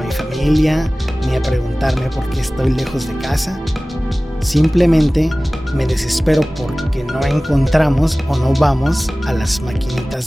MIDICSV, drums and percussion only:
0, 0, Header, 1, 2, 480
1, 0, Start_track
1, 0, Key_signature, 0, "minor"
1, 0, Tempo, 444444
1, 1655, Time_signature, 4, 2, 24, 8
1, 10951, End_track
2, 0, Start_track
2, 0, Title_t, "Drums"
2, 114, Note_on_c, 9, 82, 57
2, 115, Note_on_c, 9, 36, 59
2, 209, Note_on_c, 9, 37, 101
2, 222, Note_off_c, 9, 82, 0
2, 223, Note_off_c, 9, 36, 0
2, 317, Note_off_c, 9, 37, 0
2, 359, Note_on_c, 9, 82, 31
2, 467, Note_off_c, 9, 82, 0
2, 595, Note_on_c, 9, 36, 101
2, 596, Note_on_c, 9, 82, 56
2, 703, Note_off_c, 9, 36, 0
2, 704, Note_off_c, 9, 82, 0
2, 931, Note_on_c, 9, 36, 102
2, 1039, Note_off_c, 9, 36, 0
2, 1076, Note_on_c, 9, 82, 53
2, 1170, Note_on_c, 9, 37, 101
2, 1184, Note_off_c, 9, 82, 0
2, 1278, Note_off_c, 9, 37, 0
2, 1320, Note_on_c, 9, 82, 43
2, 1428, Note_off_c, 9, 82, 0
2, 1555, Note_on_c, 9, 82, 56
2, 1651, Note_on_c, 9, 36, 118
2, 1663, Note_off_c, 9, 82, 0
2, 1759, Note_off_c, 9, 36, 0
2, 2038, Note_on_c, 9, 36, 61
2, 2039, Note_on_c, 9, 82, 58
2, 2130, Note_on_c, 9, 37, 104
2, 2146, Note_off_c, 9, 36, 0
2, 2147, Note_off_c, 9, 82, 0
2, 2238, Note_off_c, 9, 37, 0
2, 2283, Note_on_c, 9, 82, 31
2, 2391, Note_off_c, 9, 82, 0
2, 2521, Note_on_c, 9, 36, 102
2, 2528, Note_on_c, 9, 82, 53
2, 2629, Note_off_c, 9, 36, 0
2, 2636, Note_off_c, 9, 82, 0
2, 2856, Note_on_c, 9, 36, 106
2, 2964, Note_off_c, 9, 36, 0
2, 3003, Note_on_c, 9, 82, 53
2, 3098, Note_on_c, 9, 37, 106
2, 3111, Note_off_c, 9, 82, 0
2, 3206, Note_off_c, 9, 37, 0
2, 3246, Note_on_c, 9, 82, 43
2, 3354, Note_off_c, 9, 82, 0
2, 3487, Note_on_c, 9, 82, 53
2, 3577, Note_on_c, 9, 36, 119
2, 3595, Note_off_c, 9, 82, 0
2, 3685, Note_off_c, 9, 36, 0
2, 3963, Note_on_c, 9, 36, 61
2, 3964, Note_on_c, 9, 82, 52
2, 4060, Note_on_c, 9, 37, 105
2, 4071, Note_off_c, 9, 36, 0
2, 4072, Note_off_c, 9, 82, 0
2, 4168, Note_off_c, 9, 37, 0
2, 4204, Note_on_c, 9, 82, 30
2, 4312, Note_off_c, 9, 82, 0
2, 4442, Note_on_c, 9, 36, 103
2, 4445, Note_on_c, 9, 82, 52
2, 4550, Note_off_c, 9, 36, 0
2, 4553, Note_off_c, 9, 82, 0
2, 4775, Note_on_c, 9, 36, 104
2, 4883, Note_off_c, 9, 36, 0
2, 4924, Note_on_c, 9, 82, 50
2, 5015, Note_on_c, 9, 37, 104
2, 5032, Note_off_c, 9, 82, 0
2, 5123, Note_off_c, 9, 37, 0
2, 5159, Note_on_c, 9, 82, 43
2, 5267, Note_off_c, 9, 82, 0
2, 5399, Note_on_c, 9, 82, 51
2, 5495, Note_on_c, 9, 36, 114
2, 5507, Note_off_c, 9, 82, 0
2, 5603, Note_off_c, 9, 36, 0
2, 5738, Note_on_c, 9, 75, 58
2, 5846, Note_off_c, 9, 75, 0
2, 5882, Note_on_c, 9, 36, 56
2, 5882, Note_on_c, 9, 82, 51
2, 5975, Note_on_c, 9, 37, 102
2, 5990, Note_off_c, 9, 36, 0
2, 5990, Note_off_c, 9, 82, 0
2, 6083, Note_off_c, 9, 37, 0
2, 6121, Note_on_c, 9, 75, 60
2, 6121, Note_on_c, 9, 82, 29
2, 6229, Note_off_c, 9, 75, 0
2, 6229, Note_off_c, 9, 82, 0
2, 6361, Note_on_c, 9, 36, 103
2, 6363, Note_on_c, 9, 82, 51
2, 6469, Note_off_c, 9, 36, 0
2, 6471, Note_off_c, 9, 82, 0
2, 6695, Note_on_c, 9, 36, 100
2, 6803, Note_off_c, 9, 36, 0
2, 6841, Note_on_c, 9, 82, 50
2, 6936, Note_on_c, 9, 37, 99
2, 6949, Note_off_c, 9, 82, 0
2, 7044, Note_off_c, 9, 37, 0
2, 7083, Note_on_c, 9, 82, 41
2, 7191, Note_off_c, 9, 82, 0
2, 7323, Note_on_c, 9, 75, 57
2, 7323, Note_on_c, 9, 82, 50
2, 7414, Note_on_c, 9, 36, 111
2, 7431, Note_off_c, 9, 75, 0
2, 7431, Note_off_c, 9, 82, 0
2, 7522, Note_off_c, 9, 36, 0
2, 7655, Note_on_c, 9, 75, 61
2, 7763, Note_off_c, 9, 75, 0
2, 7799, Note_on_c, 9, 82, 53
2, 7800, Note_on_c, 9, 36, 56
2, 7892, Note_on_c, 9, 37, 99
2, 7907, Note_off_c, 9, 82, 0
2, 7908, Note_off_c, 9, 36, 0
2, 8000, Note_off_c, 9, 37, 0
2, 8039, Note_on_c, 9, 75, 62
2, 8039, Note_on_c, 9, 82, 29
2, 8147, Note_off_c, 9, 75, 0
2, 8147, Note_off_c, 9, 82, 0
2, 8279, Note_on_c, 9, 36, 100
2, 8279, Note_on_c, 9, 82, 52
2, 8387, Note_off_c, 9, 36, 0
2, 8387, Note_off_c, 9, 82, 0
2, 8614, Note_on_c, 9, 36, 93
2, 8722, Note_off_c, 9, 36, 0
2, 8758, Note_on_c, 9, 82, 50
2, 8850, Note_on_c, 9, 37, 99
2, 8866, Note_off_c, 9, 82, 0
2, 8958, Note_off_c, 9, 37, 0
2, 8998, Note_on_c, 9, 82, 41
2, 9106, Note_off_c, 9, 82, 0
2, 9235, Note_on_c, 9, 82, 51
2, 9334, Note_on_c, 9, 36, 110
2, 9343, Note_off_c, 9, 82, 0
2, 9442, Note_off_c, 9, 36, 0
2, 9569, Note_on_c, 9, 75, 62
2, 9677, Note_off_c, 9, 75, 0
2, 9718, Note_on_c, 9, 82, 55
2, 9721, Note_on_c, 9, 36, 56
2, 9815, Note_on_c, 9, 37, 100
2, 9826, Note_off_c, 9, 82, 0
2, 9829, Note_off_c, 9, 36, 0
2, 9923, Note_off_c, 9, 37, 0
2, 9961, Note_on_c, 9, 75, 66
2, 9961, Note_on_c, 9, 82, 30
2, 10069, Note_off_c, 9, 75, 0
2, 10069, Note_off_c, 9, 82, 0
2, 10202, Note_on_c, 9, 36, 98
2, 10205, Note_on_c, 9, 82, 52
2, 10310, Note_off_c, 9, 36, 0
2, 10313, Note_off_c, 9, 82, 0
2, 10535, Note_on_c, 9, 36, 98
2, 10643, Note_off_c, 9, 36, 0
2, 10684, Note_on_c, 9, 82, 52
2, 10775, Note_on_c, 9, 37, 97
2, 10792, Note_off_c, 9, 82, 0
2, 10883, Note_off_c, 9, 37, 0
2, 10951, End_track
0, 0, End_of_file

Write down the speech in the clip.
mi familia, ni a preguntarme por qué estoy lejos de casa, Simplemente me desespero porque no encontramos o no vamos a las maquinitas